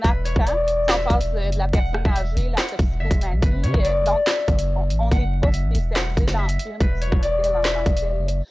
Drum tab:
HH |x-x-x-x---xx--x-|x---x-x-xxx--xx-|x-x-x-x---xx--x-|x---x-x-x-x--xx-|
CP |--------x-------|--------x-------|--------x-------|--------x-------|
SD |--------o-------|--r-----o-------|--------o-------|--------o--o----|
BD |o--o------o-----|o--o------o--o--|o--o------o-----|o--o------o-----|

HH |x-x-x-x---xx--x-|
CP |--------x-------|
SD |--------o-------|
BD |o--o------o-----|